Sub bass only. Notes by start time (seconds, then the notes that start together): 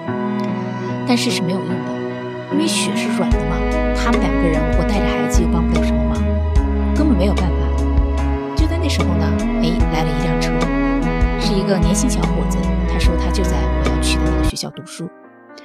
3.32 G#1
5.34 B1
6.16 D#2
6.56 C#2
8.59 E2
9.40 D#1
9.80 E1
11.83 G#1
12.64 A#1
13.04 B1